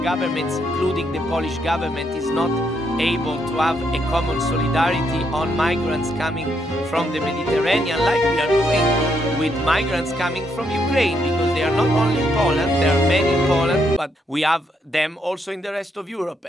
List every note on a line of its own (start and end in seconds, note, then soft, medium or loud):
0.00 0.62 C4 soft
0.00 0.10 D#4 soft
0.00 0.11 C5 soft
0.09 0.62 F#1 medium
0.09 0.62 F#2 medium
0.09 0.35 C4 soft
0.09 1.13 G#4 medium
0.09 0.36 G#4 medium
0.09 0.35 G#4 medium
0.09 0.35 D#5 soft
0.09 0.34 C6 medium
0.35 0.62 D#4 medium
0.35 0.62 F#4 soft
0.35 0.62 G#4 soft
0.35 0.63 C5 soft
0.35 0.61 C6 soft
0.62 1.15 F1 medium
0.62 1.15 F2 medium
0.62 1.15 C#4 soft
0.62 0.86 F4 soft
0.62 0.86 G#4 soft
0.62 0.88 G#4 soft
0.62 0.87 F5 soft
0.62 0.87 C#6 soft
0.87 1.14 C#4 soft
0.87 1.14 F4 soft
0.87 1.15 G#4 soft
0.87 1.15 C#5 soft
0.87 1.15 C#6 soft
1.14 2.01 D#2 medium
1.14 2.02 D#2 soft
1.14 1.40 G3 soft
1.14 1.94 A#3 soft
1.14 1.39 G4 soft
1.14 1.41 G4 soft
1.14 2.74 G4 soft
1.14 1.40 G5 soft
1.14 1.40 A#5 soft
1.41 1.69 A#3 soft
1.41 1.68 G4 soft
1.41 1.68 A#4 soft
1.41 1.69 D#5 soft
1.41 1.67 A#5 soft
1.68 1.95 G3 soft
1.68 1.94 G4 soft
1.68 1.95 G4 soft
1.68 1.95 G5 soft
1.68 1.94 A#5 soft
1.95 2.22 A#3 soft
1.95 2.21 G4 soft
1.95 2.19 A#4 soft
1.95 2.22 D#5 soft
1.95 2.21 A#5 soft
2.21 2.70 A#1 medium
2.21 2.70 A#2 soft
2.21 2.70 C#4 soft
2.21 2.47 G4 soft
2.21 2.69 A#4 soft
2.21 2.46 A#5 soft
2.21 2.47 C#6 soft
2.48 2.73 G4 soft
2.48 3.24 G5 soft
2.48 2.73 C#6 soft
2.73 3.24 A#1 medium
2.73 3.25 A#2 medium
2.73 3.25 A#3 soft
2.73 4.28 C4 soft
2.73 3.25 E4 soft
2.73 2.99 E4 soft
2.73 3.26 G4 soft
2.73 2.99 C6 soft
3.01 3.25 E4 soft
3.01 3.25 C6 soft
3.25 3.75 G#1 medium
3.25 3.75 G#2 medium
3.25 3.76 C4 soft
3.25 4.26 F4 soft
3.25 3.50 F4 soft
3.25 3.77 G#4 soft
3.25 4.80 F5 soft
3.25 3.50 C6 soft
3.51 3.76 F4 soft
3.51 3.76 C6 soft
3.76 4.27 C2 medium
3.76 4.27 C3 medium
3.76 4.02 C#4 soft
3.76 4.01 F4 soft
3.76 4.81 F4 medium
3.76 4.02 C6 medium
4.01 4.28 D#4 medium
4.01 4.27 F4 soft
4.01 4.28 C6 soft
4.28 4.80 A#1 medium
4.28 4.81 A#2 medium
4.28 4.79 C#4 medium
4.28 4.53 G4 medium
4.28 4.80 G4 medium
4.28 4.52 C#6 medium
4.54 4.79 G4 medium
4.54 4.79 C#6 soft
4.80 5.33 C2 medium
4.80 5.33 C3 medium
4.80 5.34 A#3 medium
4.80 5.34 C4 medium
4.80 5.06 E4 medium
4.80 5.34 E4 medium
4.80 5.35 G4 medium
4.80 5.05 E5 medium
4.80 5.05 A#5 medium
5.06 5.33 E4 medium
5.06 5.15 E5 medium
5.06 5.33 A#5 soft
5.33 5.87 F1 medium
5.33 5.88 F2 medium
5.33 6.15 G#3 medium
5.33 6.21 C4 medium
5.33 5.61 F4 soft
5.33 6.16 F4 medium
5.33 6.21 G#4 medium
5.33 6.20 F5 soft
5.33 5.61 G#5 soft
5.62 5.88 F4 soft
5.62 5.88 G#5 soft
5.89 6.43 G#1 medium
5.89 6.43 G#2 medium
5.89 6.15 F4 soft
5.89 6.14 G#5 soft
6.16 6.42 F4 soft
6.16 6.42 G#5 soft
6.42 6.50 F2 medium
6.42 6.51 C4 medium
6.42 6.67 C4 medium
6.42 6.91 G#4 medium
6.42 6.51 G#4 medium
6.42 6.50 F5 medium
6.68 6.76 F2 medium
6.68 6.78 C4 medium
6.68 6.94 C#4 medium
6.68 6.78 G#4 medium
6.68 6.77 F5 medium
6.94 7.03 F2 medium
6.94 7.03 C4 medium
6.94 7.03 D#4 medium
6.94 7.03 A4 medium
6.94 7.46 C5 medium
6.94 7.02 F5 medium
7.20 7.29 F2 medium
7.20 7.29 C4 medium
7.20 7.46 F4 medium
7.20 7.29 A4 medium
7.20 7.28 F5 medium
7.46 7.54 A#1 medium
7.46 7.55 C#4 medium
7.46 7.72 G4 medium
7.46 7.55 A#4 medium
7.46 8.46 A#4 medium
7.46 7.54 F5 medium
7.71 7.79 A#1 medium
7.71 7.81 C#4 medium
7.71 7.80 F4 medium
7.71 7.81 A#4 medium
7.71 7.79 F5 medium
7.95 8.04 A#1 medium
7.95 8.06 C#4 medium
7.95 8.47 A#4 loud
7.95 8.06 A#4 medium
7.95 8.03 F5 medium
8.22 8.30 A#1 medium
8.22 8.31 C#4 medium
8.22 8.31 A#4 medium
8.22 8.30 F5 medium
8.46 9.49 A#1 medium
8.46 9.49 C#4 medium
8.46 8.56 G4 loud
8.46 9.49 A#4 medium
8.46 8.99 D#5 loud
8.46 9.48 G5 medium
8.73 8.99 F4 loud
8.99 9.26 D#4 loud
8.99 9.53 C#5 medium
9.26 9.53 C#4 medium
9.52 10.05 C2 medium
9.52 10.06 C4 medium
9.52 10.05 C4 medium
9.52 10.05 G4 medium
9.52 10.01 C5 medium
9.52 10.06 F5 medium
10.06 10.39 C2 medium
10.06 10.39 C4 medium
10.06 10.39 G4 medium
10.06 10.32 C5 medium
10.06 10.39 E5 medium
10.33 10.60 A#4 medium
10.58 11.08 F2 medium
10.58 11.08 G#3 medium
10.58 10.84 C4 medium
10.58 12.10 F4 medium
10.58 11.08 G#4 medium
10.58 11.07 G#5 medium
10.86 11.12 C#4 medium
11.11 11.62 F2 medium
11.11 11.62 C4 medium
11.11 11.20 D#4 medium
11.11 11.63 C5 medium
11.11 11.63 F5 medium
11.38 11.63 F4 medium
11.62 12.13 A#1 medium
11.62 12.14 D#4 medium
11.62 11.88 G4 medium
11.62 12.14 A#4 medium
11.62 12.14 G5 medium
11.89 12.14 F4 medium
12.13 12.64 C#2 medium
12.13 12.64 C#4 medium
12.13 12.64 F4 medium
12.13 12.65 A#4 loud
12.13 12.23 C#5 medium
12.13 12.39 F5 medium
12.39 12.64 D#5 medium
12.39 12.47 D#5 medium
12.64 13.16 F2 medium
12.64 13.16 C#4 medium
12.64 12.91 C#4 loud
12.64 13.16 G#4 medium
12.64 13.71 C#5 medium
12.64 13.17 F5 medium
12.91 13.17 D#4 loud
13.17 13.70 C#2 medium
13.17 13.71 C4 medium
13.17 13.44 F4 loud
13.17 13.70 G#4 medium
13.17 13.71 C#5 medium
13.44 13.71 G#4 medium
13.70 13.96 D#2 medium
13.70 13.96 D#3 medium
13.70 13.96 A#3 medium
13.70 13.96 G4 medium
13.70 13.96 D#5 medium